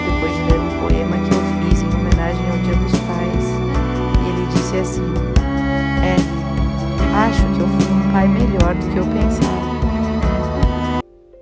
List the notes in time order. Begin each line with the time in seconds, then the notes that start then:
Already playing: E2 E3 B3 D4 E4 B4 G5 D6
0.09 G4, floor tom
0.29 D4, shaker
0.49 E3 D4 E4 G4, kick, floor tom, shaker
0.70 B3, shaker
0.90 E2 G3 D4, kick
1.11 G4, shaker
1.31 B3 D4 E4 G4, snare, shaker
1.52 D4, shaker
1.71 A1 G4, kick
1.91 D4, floor tom, shaker
2.12 B1 B2 F#3 F#4 A5, kick, floor tom, shaker
2.31 A3, shaker
2.52 D4, shaker
2.72 F#4, floor tom, shaker
2.93 F#3 A3, snare, shaker
3.13 D4, shaker
3.34 B1 F#4, floor tom
3.54 D4, shaker
3.68 C#4
3.74 B2 A3 B3 D4, floor tom, shaker
3.95 A3, shaker
4.15 D4, kick
4.35 F#4, shaker
4.55 F#3 A3 B3 D4, snare, shaker
4.76 D4, shaker
4.96 B1 F#4
5.16 D4, floor tom, shaker
5.36 C#2 C#3 C#4 E4 C#5 G5 C#6, kick, floor tom, shaker
5.57 C#4, shaker
5.77 E4, shaker
5.97 G4, floor tom, shaker
6.17 C#2 E3, snare, shaker
6.37 E4, shaker
6.57 G4, floor tom
6.78 E4, shaker
6.98 C#3 G3 C#4 E4, floor tom, shaker
7.19 C#4, shaker
7.38 C#2 G3 E4, kick
7.59 G4, shaker
7.80 E3 G3 C#4 E4, snare, shaker
8.00 E4, shaker
8.20 C#2 G4
8.40 E4, floor tom, shaker
8.60 D#2 D#3 F#3 F#4 D#5 A5 B5, kick, floor tom, shaker
8.81 B3, shaker
9.00 A3 D#4, shaker
9.21 F#4, floor tom, shaker
9.41 A3 B3, snare, shaker
9.62 D#4, shaker
9.81 D#2 A3 F#4, floor tom
10.02 D#4, shaker
10.21 D#3 F#3 A3 B3 D#4, floor tom, shaker
10.43 B3, shaker
10.56 C#4
10.61 B3 D#4, kick
10.84 F#4, shaker